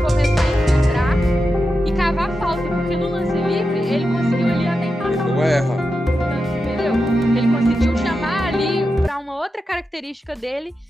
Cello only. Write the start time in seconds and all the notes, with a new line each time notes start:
0.31 F3
0.38 D#3
0.96 F3
1.84 G3
2.13 G#3
2.71 F3
3.16 G3
3.30 G#3
3.88 A#3
4.46 G#3
6.21 G#3
6.78 A#3
7.95 G#3